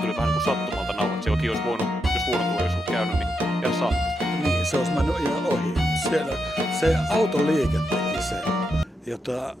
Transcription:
0.00 0.10 F#4 medium
0.00 0.10 A#4 medium
0.00 0.17 D#5 medium
0.16 0.35 D#2 loud
0.16 0.46 D5 loud
0.16 davul low medium
0.34 davul high soft
0.45 0.64 F#3 medium
0.45 0.64 A#3 medium
0.45 0.64 D#4 medium
0.45 0.65 F#4 medium
0.45 0.65 A#4 medium
0.45 0.72 D#5 loud
0.45 davul high medium
0.60 davul high soft
0.70 0.90 A#1 medium
0.70 1.00 F5 loud
0.70 davul high medium
0.87 davul high soft
0.99 1.18 F#3 medium
0.99 1.18 A#3 medium
0.99 1.18 D#4 medium
0.99 1.19 F#4 medium
0.99 1.19 A#4 medium
0.99 1.26 D5 medium
0.99 davul high medium
1.14 davul high soft
1.24 1.43 D#2 loud
1.24 1.84 D#5 medium
1.24 davul low loud
1.40 davul high soft
1.52 1.71 F#3 medium
1.52 1.71 A#3 medium
1.52 1.71 D#4 medium
1.52 1.72 F#4 medium
1.52 1.72 A#4 medium
1.79 1.97 F#3 medium
1.79 1.97 A#3 medium
1.79 1.98 D#4 medium
1.79 1.98 F#4 medium
1.79 1.98 A#4 medium
1.79 davul high medium
2.04 2.22 A#1 loud
2.04 2.34 F#5 loud
2.04 davul low loud
2.19 davul high soft
2.32 2.51 F3 medium
2.32 2.51 A#3 medium
2.32 2.51 D4 medium
2.32 2.51 F4 medium
2.32 2.52 A#4 medium
2.32 2.59 F5 loud
2.32 davul high medium
2.46 davul high soft
2.58 2.76 F2 loud
2.58 2.88 D#5 medium
2.58 davul high medium
2.73 davul high soft
2.86 3.06 F3 medium
2.86 3.06 A#3 medium
2.86 3.06 D4 medium
2.86 3.06 F4 medium
2.86 3.06 A#4 medium
2.86 3.13 F#5 loud
2.86 davul high medium
3.01 davul high soft
3.12 3.29 A#1 loud
3.12 3.39 F5 loud
3.12 davul low loud
3.27 davul high soft
3.38 3.58 F3 medium
3.38 3.58 A#3 medium
3.38 3.58 D4 medium
3.38 3.58 F4 medium
3.38 3.59 A#4 medium
3.38 3.63 D#5 medium
3.38 davul high medium
3.63 3.83 F3 medium
3.63 3.84 A#3 medium
3.63 3.84 D4 medium
3.63 3.84 F4 medium
3.63 3.88 D#5 medium
3.63 davul high medium
3.68 3.84 A#4 medium
3.89 4.08 A#1 loud
3.89 4.16 F5 loud
3.89 davul low medium
4.06 davul high soft
4.17 4.38 F3 medium
4.17 4.38 A#3 medium
4.17 4.38 D4 medium
4.17 4.38 F4 medium
4.17 4.41 F#5 medium
4.17 davul high medium
4.22 4.39 A#4 medium
4.33 davul high soft
4.42 4.62 F2 medium
4.42 4.70 D#5 loud
4.42 davul high medium
4.60 davul high soft
4.72 4.91 F3 medium
4.72 4.91 A#3 medium
4.72 4.92 D4 medium
4.72 4.92 F4 medium
4.72 4.92 A#4 medium
4.72 4.98 F5 medium
4.72 davul high medium
4.86 davul high soft
4.97 5.15 A#1 loud
4.97 5.57 A#4 loud
4.97 davul low loud
5.12 davul high soft
5.26 5.44 F3 medium
5.26 5.44 A#3 medium
5.26 5.44 D4 medium
5.26 5.44 F4 medium
5.26 5.45 A#4 medium
5.26 davul high medium
5.39 davul high soft
5.50 5.69 F3 medium
5.50 5.69 A#3 medium
5.50 5.69 D4 medium
5.50 5.69 F4 medium
5.50 5.70 A#4 medium
5.50 davul high medium
5.64 davul high soft
5.75 5.94 D#2 loud
5.75 6.03 F#5 loud
5.75 davul low loud
5.92 davul high soft
6.02 6.23 F#3 medium
6.02 6.23 A#3 medium
6.02 6.23 D#4 medium
6.02 6.23 F#4 medium
6.02 6.23 A#4 medium
6.02 6.28 F5 loud
6.06 davul high medium
6.19 davul high soft
6.28 6.48 A#1 medium
6.28 6.58 D#5 loud
6.28 davul high medium
6.47 davul high soft
6.56 6.76 F#3 medium
6.56 6.77 A#3 medium
6.56 6.77 D#4 medium
6.56 6.77 F#4 medium
6.56 6.77 A#4 medium
6.56 6.85 F#5 loud
6.60 davul high medium
6.73 davul high soft
6.84 7.01 D#2 loud
6.84 6.92 F5 medium
6.84 davul low loud
6.91 6.98 F#5 medium
6.96 7.12 F5 loud
7.00 davul high soft
7.10 7.29 F#3 medium
7.10 7.30 A#3 medium
7.10 7.30 D#4 medium
7.10 7.30 F#4 medium
7.10 7.30 A#4 medium
7.10 7.35 D#5 medium
7.10 davul high medium
7.35 7.54 F#3 medium
7.35 7.54 A#3 medium
7.35 7.54 D#4 medium
7.35 7.55 F#4 medium
7.35 7.55 A#4 medium
7.35 7.63 D#5 medium
7.39 davul high medium
7.62 7.80 D#2 medium
7.62 7.90 D5 loud
7.62 davul low medium
7.88 8.09 F#3 medium
7.88 8.10 A#3 medium
7.88 8.10 D#4 medium
7.88 8.10 F#4 medium
7.88 8.16 D#5 loud
7.88 davul high medium
7.92 8.10 A#4 medium
8.05 davul high soft
8.14 8.34 A#1 loud
8.14 8.44 F5 loud
8.14 davul high medium
8.32 davul high soft
8.43 8.64 F#3 medium
8.43 8.64 A#3 medium
8.43 8.64 D#4 medium
8.43 8.64 F#4 medium
8.43 8.64 D5 medium
8.47 8.65 A#4 medium
8.47 davul high medium
8.60 8.70 F5 medium
8.60 davul high soft
8.69 8.83 D#2 loud
8.69 8.83 D#5 loud
8.74 davul low medium

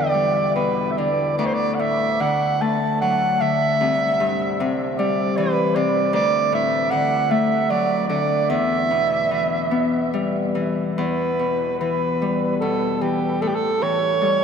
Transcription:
0.00 1.46 E2 medium
0.00 0.63 D3 medium
0.00 0.53 D5 medium
0.14 1.04 G3 soft
0.56 1.04 B2 soft
0.56 0.93 B4 medium
0.91 0.99 E5 medium
0.98 1.46 D3 soft
0.98 1.37 D5 medium
1.37 3.87 D2 medium
1.37 1.48 D5 medium
1.46 1.56 C5 medium
1.54 1.76 D5 medium
1.74 1.81 F#5 medium
1.79 2.27 A2 soft
1.79 2.22 E5 medium
2.20 3.40 D3 soft
2.20 2.63 F#5 medium
2.61 5.94 A3 soft
2.61 3.01 A5 medium
3.01 3.48 F#3 soft
3.01 3.43 F#5 medium
3.41 3.87 D3 soft
3.41 4.73 E5 medium
3.81 6.19 C2 medium
4.20 4.65 G2 soft
4.60 5.74 C3 medium
4.98 6.19 G3 medium
4.98 5.38 D5 medium
5.37 5.81 E3 medium
5.37 5.77 B4 medium
5.75 6.20 C3 medium
5.75 6.14 D5 medium
6.13 8.55 D2 medium
6.13 6.51 D5 loud
6.52 6.97 A2 soft
6.52 6.92 E5 medium
6.91 8.08 D3 medium
6.91 7.33 F#5 medium
7.31 10.64 A3 soft
7.31 7.72 E5 medium
7.70 8.14 F#3 soft
7.70 8.07 D5 medium
8.08 8.55 D3 medium
8.08 8.51 D5 medium
8.50 10.97 E2 medium
8.50 10.13 E5 medium
8.91 11.02 B2 soft
9.31 10.54 E3 soft
9.71 12.82 B3 soft
10.14 11.02 G3 soft
10.55 11.02 E3 soft
10.97 13.46 E2 medium
10.97 11.76 B4 medium
11.39 12.61 B2 soft
11.80 12.66 E3 soft
11.80 12.57 B4 medium
12.22 13.46 G3 soft
12.60 13.46 B2 soft
12.60 13.03 A4 medium
13.01 13.46 E3 soft
13.01 13.43 G4 medium
13.41 14.44 A2 medium
13.41 13.49 A4 medium
13.48 13.56 G4 medium
13.55 13.84 A4 medium
13.82 14.44 E3 soft
13.82 14.44 C#5 loud
14.21 14.44 G3 medium

